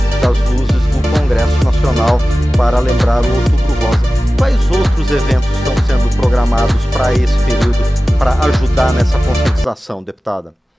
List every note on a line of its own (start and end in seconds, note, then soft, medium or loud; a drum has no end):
0.00 4.35 D3 medium
0.00 0.66 G3 medium
0.00 0.66 A#3 medium
0.00 0.67 A5 medium
0.00 open hi-hat loud
0.00 downlifter medium
0.12 0.32 G1 loud
0.12 0.25 G4 medium
0.12 0.25 A#4 medium
0.12 0.25 D5 loud
0.12 closed hi-hat medium
0.23 kick loud
0.23 clap loud
0.23 closed hi-hat medium
0.35 0.67 G1 loud
0.35 0.48 G4 loud
0.35 0.48 A#4 medium
0.35 0.48 D5 loud
0.35 closed hi-hat soft
0.46 open hi-hat loud
0.58 closed hi-hat medium
0.69 1.02 D2 loud
0.69 2.52 F3 medium
0.69 2.52 A3 medium
0.69 0.91 F4 medium
0.69 4.35 F4 medium
0.69 0.91 A4 medium
0.69 0.91 D5 medium
0.69 kick loud
0.69 closed hi-hat medium
0.92 open hi-hat loud
1.04 1.36 D2 loud
1.04 1.36 F4 medium
1.04 1.36 A4 medium
1.04 1.36 D5 medium
1.04 closed hi-hat soft
1.15 kick loud
1.15 clap loud
1.15 closed hi-hat medium
1.39 1.71 D2 loud
1.39 1.70 F4 medium
1.39 1.70 A4 medium
1.39 1.70 D5 loud
1.39 1.70 D5 medium
1.39 open hi-hat loud
1.50 closed hi-hat medium
1.62 kick loud
1.62 closed hi-hat medium
1.73 1.94 D2 loud
1.73 1.93 F4 medium
1.73 1.94 A4 medium
1.73 1.93 D5 medium
1.73 closed hi-hat soft
1.85 open hi-hat loud
1.96 2.17 D2 loud
1.96 2.10 F4 medium
1.96 2.10 A4 medium
1.96 2.10 D5 loud
1.96 closed hi-hat medium
2.08 kick loud
2.08 clap loud
2.08 closed hi-hat medium
2.19 2.52 D2 loud
2.19 2.33 F4 loud
2.19 2.33 A4 medium
2.19 2.33 D5 loud
2.19 closed hi-hat soft
2.31 open hi-hat loud
2.42 closed hi-hat medium
2.54 2.86 A#1 loud
2.54 4.37 F3 medium
2.54 8.04 A#3 medium
2.54 2.76 F4 medium
2.54 2.76 A#4 medium
2.54 2.76 D5 medium
2.54 kick loud
2.54 closed hi-hat medium
2.77 open hi-hat loud
2.88 3.21 A#1 loud
2.88 3.20 F4 medium
2.88 3.20 A#4 medium
2.88 3.20 D5 medium
2.88 closed hi-hat soft
3.00 kick loud
3.00 clap loud
3.00 closed hi-hat medium
3.23 3.55 A#1 loud
3.23 3.55 F4 medium
3.23 3.55 A#4 medium
3.23 3.55 D5 medium
3.23 clap soft
3.23 open hi-hat loud
3.35 closed hi-hat soft
3.46 kick loud
3.46 closed hi-hat medium
3.58 3.79 A#1 loud
3.58 3.78 F4 medium
3.58 3.78 A#4 medium
3.58 3.78 D5 medium
3.58 closed hi-hat soft
3.69 open hi-hat loud
3.81 4.02 A#1 loud
3.81 3.95 F4 loud
3.81 3.95 A#4 medium
3.81 3.95 D5 loud
3.81 closed hi-hat medium
3.92 kick loud
3.92 clap loud
3.92 closed hi-hat medium
4.04 4.36 A#1 loud
4.04 4.18 F4 loud
4.04 4.18 A#4 medium
4.04 4.18 D5 loud
4.04 closed hi-hat soft
4.16 open hi-hat loud
4.27 closed hi-hat medium
4.38 4.71 G1 loud
4.38 9.64 D3 medium
4.38 8.04 G3 medium
4.38 8.04 G4 medium
4.38 4.61 G4 medium
4.38 4.61 A#4 medium
4.38 4.61 D5 medium
4.38 kick loud
4.38 closed hi-hat medium
4.38 cabasa medium
4.50 cabasa soft
4.62 open hi-hat loud
4.73 5.05 G1 loud
4.73 5.05 G4 medium
4.73 5.05 A#4 medium
4.73 5.05 D5 medium
4.73 closed hi-hat soft
4.73 cabasa medium
4.85 kick loud
4.85 clap loud
4.85 closed hi-hat medium
4.85 cabasa medium
4.97 cabasa soft
5.08 5.40 G1 loud
5.08 5.40 G4 medium
5.08 5.40 A#4 medium
5.08 5.39 D5 medium
5.08 5.40 D5 medium
5.08 open hi-hat loud
5.19 closed hi-hat medium
5.19 cabasa medium
5.31 kick loud
5.31 closed hi-hat medium
5.31 cabasa medium
5.42 5.63 G1 medium
5.42 5.63 G4 medium
5.42 5.63 A#4 medium
5.42 5.63 D5 medium
5.42 closed hi-hat soft
5.42 cabasa soft
5.54 open hi-hat loud
5.65 5.86 G1 loud
5.65 5.79 G4 medium
5.65 5.79 A#4 medium
5.65 5.79 D5 loud
5.65 closed hi-hat medium
5.65 cabasa medium
5.77 kick loud
5.77 clap loud
5.77 closed hi-hat medium
5.77 cabasa medium
5.88 6.21 G1 loud
5.88 6.02 G4 loud
5.88 6.02 A#4 medium
5.88 6.02 D5 loud
5.88 closed hi-hat soft
5.88 cabasa soft
6.00 open hi-hat loud
6.12 closed hi-hat soft
6.12 cabasa medium
6.23 6.55 G1 loud
6.23 6.45 G4 medium
6.23 6.45 A#4 medium
6.23 6.45 D5 medium
6.23 kick loud
6.23 closed hi-hat medium
6.23 cabasa medium
6.35 cabasa soft
6.46 open hi-hat loud
6.58 6.90 G1 loud
6.58 6.90 G4 medium
6.58 6.90 A#4 medium
6.58 6.90 D5 medium
6.58 closed hi-hat medium
6.58 cabasa medium
6.69 kick loud
6.69 clap loud
6.69 closed hi-hat medium
6.69 cabasa medium
6.81 cabasa soft
6.92 7.25 G1 loud
6.92 7.24 G4 medium
6.92 7.24 A#4 medium
6.92 7.24 D5 loud
6.92 open hi-hat loud
7.04 closed hi-hat medium
7.04 cabasa medium
7.15 kick loud
7.15 closed hi-hat medium
7.15 cabasa medium
7.27 7.48 G1 loud
7.27 7.47 G4 medium
7.27 7.47 A#4 medium
7.27 7.47 D5 medium
7.27 closed hi-hat soft
7.27 cabasa soft
7.38 open hi-hat loud
7.50 7.71 G1 loud
7.50 7.64 G4 loud
7.50 7.64 A#4 medium
7.50 7.64 D5 loud
7.50 closed hi-hat medium
7.50 cabasa medium
7.61 kick loud
7.61 clap loud
7.61 closed hi-hat medium
7.61 cabasa medium
7.73 8.05 G1 loud
7.73 7.87 G4 loud
7.73 7.87 A#4 medium
7.73 7.87 D5 loud
7.73 closed hi-hat soft
7.73 cabasa soft
7.84 open hi-hat loud
7.96 closed hi-hat medium
7.96 cabasa medium
8.08 8.40 D2 loud
8.08 9.64 F3 medium
8.08 9.64 A3 medium
8.08 8.30 F4 medium
8.08 9.64 F4 medium
8.08 8.30 A4 medium
8.08 8.30 D5 medium
8.08 kick loud
8.08 closed hi-hat medium
8.08 cabasa medium
8.19 cabasa soft
8.31 open hi-hat loud
8.42 8.75 D2 loud
8.42 8.74 F4 medium
8.42 8.74 A4 medium
8.42 8.74 D5 medium
8.42 closed hi-hat medium
8.42 cabasa medium
8.54 kick loud
8.54 clap loud
8.54 closed hi-hat medium
8.54 cabasa medium
8.66 cabasa soft
8.77 9.09 D2 loud
8.77 9.09 F4 medium
8.77 9.09 A4 medium
8.77 9.09 D5 loud
8.77 open hi-hat loud
8.88 closed hi-hat medium
8.88 cabasa medium
9.00 kick loud
9.00 closed hi-hat medium
9.00 cabasa medium
9.12 9.32 D2 loud
9.12 9.32 F4 medium
9.12 9.32 A4 medium
9.12 9.32 D5 medium
9.12 closed hi-hat soft
9.12 cabasa soft
9.23 open hi-hat loud
9.35 9.55 D2 loud
9.35 9.48 F4 medium
9.35 9.48 A4 medium
9.35 9.48 D5 loud
9.35 closed hi-hat medium
9.35 cabasa medium
9.46 kick loud
9.46 clap loud
9.46 closed hi-hat medium
9.46 cabasa medium
9.58 9.64 D2 loud
9.58 9.64 F4 loud
9.58 9.64 A4 medium
9.58 9.64 D5 loud
9.58 closed hi-hat soft
9.58 cabasa soft